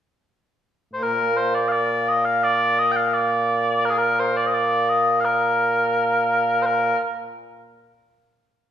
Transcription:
0.93 A#2 A#3 C5
1.03 A#4
1.36 C5
1.54 D5
1.68 D5 F5
2.08 D#5
2.25 F5
2.44 D5
2.79 D#5
2.92 G5
2.96 F5
3.13 D5
3.85 A#4
3.90 G#4
3.98 A#4
4.19 C5
4.37 D5
4.46 D#5
4.54 D5
4.89 D#5
5.20 F5
5.25 A#4
6.62 A#4 C5

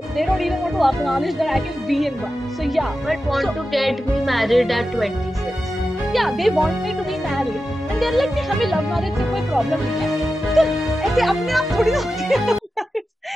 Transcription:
Already playing: D#3 D#4 D#5
0.03 G#1 G#4 B4
0.08 taiko low
0.24 G#1 D#3 D#4 G#4 B4 D#5, taiko
0.48 G#1 G#4 B4, taiko low
0.69 G#1 G#4 B4, taiko low
0.89 G#1 F3 F4 G#4 B4 F5, taiko
1.11 G#1 G#4 B4
1.33 G#1 D#3 D#4 G#4 B4 D#5
1.54 G#1 G#4 B4, taiko
1.75 G#1 G#4 B4
1.96 G#1 C#3 C#4 G#4 B4 C#5
2.16 G#1 B2 B3 G#4 B4
2.39 G#1 G#4 B4
2.59 G#1 G#4 B4, taiko low
2.80 G#1 C#3 C#4 G#4 B4 C#5, taiko
3.02 G#1 G#4 B4, taiko low
3.23 G#1 B2 B3 G#4 B4, taiko low
3.43 G#1 G#2 G#3 G#4 B4, taiko
3.64 G#1 G#4 B4
3.86 G#1 G#4 B4
4.07 F#1 C#3 C#4 G#4 C#5, taiko
4.29 F#1 G#4 C#5
4.49 F#1 F3 F4 G#4 C#5 F5
4.70 F#1 F#3 F#4 G#4 C#5 F#5
4.92 F#1 G#4 C#5
5.14 F#1 G#4 C#5, taiko low
5.33 F#1 F#3 F#4 G#4 C#5 F#5, taiko
5.56 F#1 G#4 C#5, taiko low
5.76 F#1 G#4 C#5, taiko low
5.98 F#1 G#3 G#4 C#5 G#5, taiko
6.20 F#1 G#4 C#5
6.40 F#1 F#3 F#4 G#4 C#5 F#5
6.61 F#1 G#4 C#5, taiko
6.83 F#1 G#4 C#5
7.03 F#1 D#3 D#4 G#4 C#5 D#5
7.23 F#1 C#4 G#4 C#5
7.27 C#3 C#5
7.47 F#1 G#4 C#5
7.68 F#1 G#4 C#5, taiko low
7.87 F#1 D#3 D#4 G#4 C#5 D#5, taiko
8.10 F#1 G#4 C#5, taiko low
8.30 F#1 C#3 C#4 G#4 C#5, taiko low
8.50 F#1 G#2 G#3 G#4 C#5, taiko high
8.72 F#1 G#4 C#5, taiko high
8.94 F#1 G#4 C#5, taiko low
9.13 G#1 G#2 B3 G#4 B4, taiko
9.18 B2 B4
9.36 G#1 G#4 B4
9.56 G#1 C#3 C#4 G#4 B4 C#5
9.60 C#5
9.76 D#4 G#4 B4 D#5
9.80 G#1 D#3 D#5
10.00 G#1 G#4 B4
10.20 G#1 G#4 B4, taiko low
10.40 G#1 D#3 D#4 G#4 B4 D#5, taiko
10.45 D#5
10.64 G#1 G#4 B4, taiko low
10.84 G#1 G#4 B4, taiko low
11.04 G#1 F3 F4 G#4 B4 F5 G#5, taiko
11.11 F5
11.27 G#1 G#4 B4
11.48 G#1 D#3 D#4 G#4 B4 D#5
11.69 G#1 F3 F4 G#4 B4 F5, taiko
11.91 G#1 G#4 B4
12.11 G#1 F#3 F#4 G#4 B4 F#5
12.33 G#1 G#3 G#4 B4 G#5

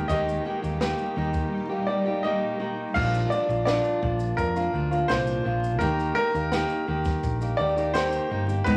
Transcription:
Already playing: A#2 D#3 G3 D#4 G4
0.08 D#2 D#3 A#3 D#4 G4 D#5, kick, shaker
0.29 shaker
0.45 D#3 A#3 D#4 G4
0.62 D#2 A#3 D#4 G4, shaker
0.80 D#3 A#3 D#4 G4, snare, shaker
0.98 shaker
1.16 D#2 D#3 A#3 D#4 G4
1.34 kick, shaker
1.69 A#3 D#4 G4
1.87 D#3 A#3 D#4 G4 D5
2.05 A#3 D#4 G4
2.23 D#3 A#3 D#4 G4 D#5
2.59 D#3 A#3 D#4 G4
2.94 A#1 A#2 F3 A#3 D4 F4 F5, kick, crash
3.14 shaker
3.30 F3 A#3 D4 F4 D5, shaker
3.49 A#1 A#3 D4 F4, shaker
3.65 A#2 F3 A#3 D4 F4 D5, snare, shaker
3.84 shaker
4.02 A#1 F3 A#3 D4 F4, kick
4.20 shaker
4.37 F2 A#4, kick, shaker
4.56 A#3 D4 F4, shaker
4.73 D2 F3 A#3 D4 F4
4.91 A#3 D4 F4, shaker
5.08 C2 A#2 F3 A#3 D4 F4 C5, snare, shaker
5.27 shaker
5.44 A#1 F3 A#3 D4 F4
5.64 shaker
5.79 D#2 D#3 A#3 D#4 G4 A#4, kick, shaker
6.00 shaker
6.15 D#3 A#3 D#4 G4 A#4
6.33 D#2 A#3 D#4 G4, shaker
6.51 D#3 A#3 D#4 G4, snare, shaker
6.69 shaker
6.87 D#2 D#3 A#3 D#4 G4
7.05 kick, snare, shaker
7.23 A#1, kick, shaker
7.41 A#3 D#4 G4, shaker
7.57 D#2 D#3 A#3 D#4 G4 D5
7.76 A#3 D#4 G4, shaker
7.94 D#3 A#3 D#4 G4 C5, snare, shaker
8.12 shaker
8.30 G1 D#3 A#3 D#4 G4
8.48 A#3 D#4 G4, shaker
8.64 G#1 G#2 D#3 G#3 B3 D#4 B4, kick, shaker

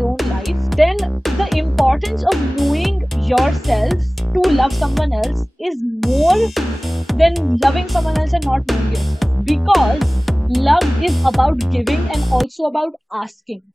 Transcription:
Already playing: C2
0.19 C2, snare, closed hi-hat
0.46 C2, closed hi-hat
0.72 kick, closed hi-hat
0.99 C2, closed hi-hat
1.25 C2, snare, closed hi-hat
1.52 C2, kick, closed hi-hat
1.78 D2, kick, closed hi-hat
2.05 D2, closed hi-hat
2.32 D2, snare, closed hi-hat
2.58 D2, open hi-hat
2.85 kick, closed hi-hat
3.11 D2, closed hi-hat
3.38 D2, snare, closed hi-hat
3.64 A#1, open hi-hat
3.91 kick, closed hi-hat
4.17 A#1, closed hi-hat
4.44 A#1, snare, closed hi-hat
4.70 A#1, open hi-hat
4.97 kick, closed hi-hat
5.24 A#1, closed hi-hat
6.03 D2, kick, closed hi-hat, crash
6.30 D2, closed hi-hat
6.56 D2, snare, closed hi-hat
6.83 E2, open hi-hat
7.09 D2, kick, closed hi-hat
7.36 F2, closed hi-hat
7.62 D2, snare, closed hi-hat
7.89 A#1, open hi-hat
8.16 C2, kick, closed hi-hat
8.42 C2, closed hi-hat
8.69 C2, snare, closed hi-hat
8.95 D2, open hi-hat
9.22 C2, kick, closed hi-hat
9.48 E2, closed hi-hat
9.75 C2, snare, closed hi-hat
10.01 C2, kick, open hi-hat
10.28 D2, kick, closed hi-hat
10.55 D2, closed hi-hat
10.81 D2, snare, closed hi-hat
11.07 E2, open hi-hat
11.34 D2, kick, closed hi-hat
11.61 F2, closed hi-hat
11.87 D2, snare, closed hi-hat
12.14 A#1, open hi-hat
12.40 kick, closed hi-hat

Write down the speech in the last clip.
own life, then the importance of knowing yourself to love someone else is more than loving someone else and not knowing yourself. Because love is about giving and also about asking.